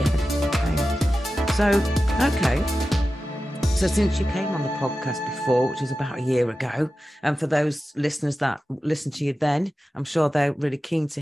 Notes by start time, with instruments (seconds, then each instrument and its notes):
Already playing: analog synth bass D2, string section D3 F3 A3, analog synth lead D5, digital synth lead D5
0.06 synth arpeggio sound D5, kick, clap, closed hi-hat, ride, cabasa
0.18 analog synth bass D2, synth pluck D4 F4 A4 E5, synth arpeggio sound A4, snare, closed hi-hat, cabasa
0.30 synth arpeggio sound D4, open hi-hat, cabasa
0.42 synth pluck D4 F4 A4 E5, synth arpeggio sound D5, closed hi-hat, cabasa
0.53 synth arpeggio sound A4, analog synth lead F5, digital synth lead F5, kick, snare, clap, closed hi-hat, ride, cabasa
0.66 analog synth bass D2, synth arpeggio sound D4, closed hi-hat, cabasa
0.77 synth pluck D4 F4 A4 E5, synth arpeggio sound D5, snare, closed hi-hat, open hi-hat, cabasa
0.90 synth arpeggio sound A4, closed hi-hat, cabasa
1.01 analog synth bass D2, string section C3 E3 E4, synth pluck C4 E4 A4 E5, synth arpeggio sound D4, kick, closed hi-hat, ride, cabasa
1.13 synth arpeggio sound D5, closed hi-hat, cabasa, high woodblock
1.24 synth arpeggio sound A4, analog synth lead A5, digital synth lead A5, closed hi-hat, open hi-hat, cabasa
1.37 analog synth bass D2, synth pluck C4 E4 A4 E5, synth arpeggio sound D4, closed hi-hat, cabasa
1.49 synth arpeggio sound D5, kick, snare, clap, closed hi-hat, ride, cabasa
1.61 synth arpeggio sound A4, closed hi-hat, cabasa
1.73 analog synth bass D2, synth pluck C4 E4 A4 E5, synth arpeggio sound D4, closed hi-hat, open hi-hat, cabasa, high woodblock
1.85 synth arpeggio sound D5, closed hi-hat, cabasa
1.96 synth arpeggio sound A4, kick, closed hi-hat, ride, cabasa
2.09 analog synth bass D2, synth pluck C4 E4 A4 E5, synth arpeggio sound D4, clap, closed hi-hat, cabasa
2.20 synth pluck C4 E4 A4 E5, synth arpeggio sound D5, closed hi-hat, open hi-hat, cabasa
2.33 synth arpeggio sound A4, snare, closed hi-hat, cabasa
2.43 synth arpeggio sound D4, kick, snare, clap, closed hi-hat, ride, cabasa
2.56 analog synth bass D2, synth pluck C4 E4 A4 E5, synth arpeggio sound D5, closed hi-hat, cabasa
2.68 synth arpeggio sound A4, closed hi-hat, open hi-hat, cabasa
2.80 synth arpeggio sound D4, snare, closed hi-hat, cabasa
2.92 analog synth bass D2, string section D3 F3 A3 E5, synth arpeggio sound D4, synth pluck D4 F4 A4 E5, analog synth lead A5, digital synth lead A5, kick, snare
3.63 analog synth bass D2, synth arpeggio sound D4, synth pluck D4 F4 A4 E5, analog synth lead A5, digital synth lead A5, kick, crash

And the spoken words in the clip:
Yeah. Medical pain. So, okay. So since you came on the podcast before, which was about a year ago, and for those listeners that listened to you then, I'm sure they're really keen to